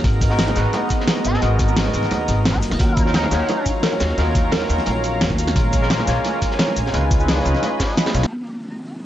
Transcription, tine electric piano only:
X:1
M:4/4
L:1/16
Q:1/4=174
K:Ebm
V:1 name="Tine electric piano"
[A,CEGB]3 [A,CEGB]3 [A,CEGc] z8 z | [A,CEGB]3 [A,CEGB]3 [A,CEGB]8- [A,CEGB]2 | [G,DEFB]3 [G,DEFB]3 [G,DEFd] z8 z | [G,DEFB]3 [G,DEFB]3 [G,DEFB]8- [G,DEFB]2 |
[A,B,DFB]3 [A,B,DFB]3 [A,B,DFd] z8 z | [A,DEFc]3 [A,DEFc]3 [A,DEFc]8 [A,DEFd]2 |]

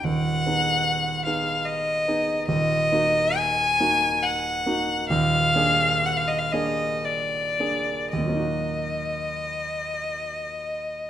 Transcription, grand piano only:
X:1
M:3/4
L:1/8
Q:1/4=66
K:Ebm
V:1 name="Grand piano"
[E,,,E,,] [CEA]2 [CEA]2 [CEA] | [E,,,E,,] [B,EG]2 [B,EG]2 [B,EG] | [E,,,E,,] [B,=DA]2 [B,DA]2 [B,DA] | [E,,B,,G,B,EG]6 |]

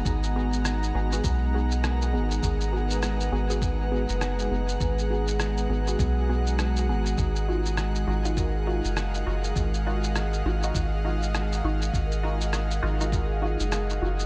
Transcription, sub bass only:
X:1
M:4/4
L:1/16
Q:"Swing 16ths" 1/4=101
K:G#dor
V:1 name="Sub bass" clef=bass
G,,,6 G,,,2 B,,,6 G,,,2 | G,,,6 G,,,4- G,,, F,,,3 F,,,2 | G,,,6 G,,,2 B,,,6 G,,,2 | G,,,6 G,,,4- G,,, F,,,3 F,,,2 |
G,,,6 G,,,2 G,,,6 G,,,2 | G,,,6 G,,,4- G,,, F,,,3 F,,,2 |]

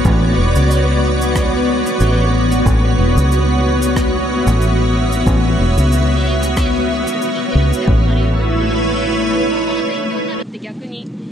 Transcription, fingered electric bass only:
X:1
M:4/4
L:1/16
Q:"Swing 16ths" 1/4=92
K:Bdor
V:1 name="Fingered electric bass" clef=bass
A,,,2 E,,, C,,8 z A,,,4 | A,,,2 E,,, C,,8 A,,,4- A,,, | A,,,2 E,,, C,,8 z3 C,, z | A,,,12 z4 |]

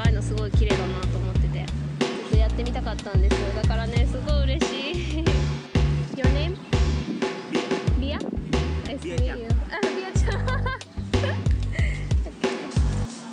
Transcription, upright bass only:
X:1
M:4/4
L:1/16
Q:1/4=92
K:Eb
V:1 name="Upright bass" clef=bass
B,,,3 B,,, C,,2 B,,,2 D,,2 D,,2 z2 B,,,2- | B,,,3 C,, B,,,2 C,,2 B,,,2 C,,2 z2 C,,2 | D,,2 z D,,2 z D,,2 z D,,2 z4 z | E,,2 z E, E,,2 E,,2 B,,,2 z4 G,,,2- |
G,,,2 z G,, G,,2 G,,,2 G,,,2 z4 G,,,2 |]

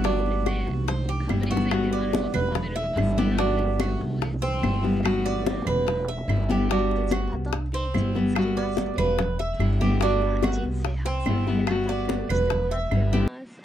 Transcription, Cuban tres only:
X:1
M:4/4
L:1/8
Q:1/4=145
K:G
V:1 name="Cuban tres"
D2 F2 c G2 F | z d2 B2 e2 G | D2 F z2 C2 z | z d2 B2 e2 G |
D2 F z2 C2 z | z d2 B2 e2 G | D2 F z2 C2 z | z d2 B2 e2 G |]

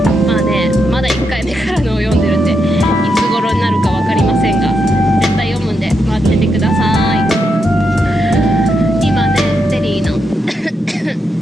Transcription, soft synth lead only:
X:1
M:6/8
L:1/8
Q:3/8=58
K:Am
V:1 name="Soft synth lead"
c4- c z | d2 b3 a | g4- g z | z a g e f2 |
g e g d2 z |]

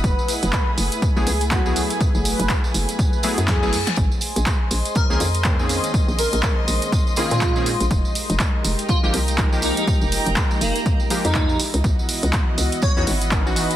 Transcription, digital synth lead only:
X:1
M:4/4
L:1/16
Q:"Swing 16ths" 1/4=122
K:Gblyd
V:1 name="Digital synth lead"
z16 | z16 | z8 B B z6 | z2 B B z6 F6 |
z8 F F z4 E E | z6 B, z4 E3 z2 | z8 d d z6 |]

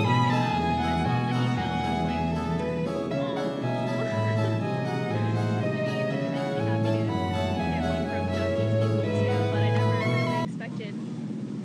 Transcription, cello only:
X:1
M:3/4
L:1/8
Q:1/4=121
K:E
V:1 name="Cello" clef=bass
B,,2 E,,2 B,,2 | E,,4- E,, z | [K:C#m] C,2 B,,2 A,,2 | ^B,,2 A,,2 B,,2 |
C,2 A,,2 F,,2 | E,,2 F,,2 A,,2 | [K:E] G,,2 A,,2 B,,2 |]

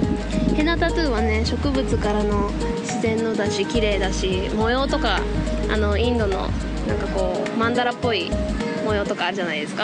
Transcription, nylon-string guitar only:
X:1
M:4/4
L:1/16
Q:"Swing 16ths" 1/4=105
K:C#mix
V:1 name="Nylon-string guitar"
G D d G z2 A z f z D z G D d G | z2 A z f z D z G D d G z2 A z | f z D z G D d G z2 A z f z D z | G D d G z2 B z e z d z A d D B |]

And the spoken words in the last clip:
ヘナタトゥーはね植物からの自然のだし綺麗だし模様とかあのインドのなんかこうマンダラっぽい模様とかあるじゃないですか。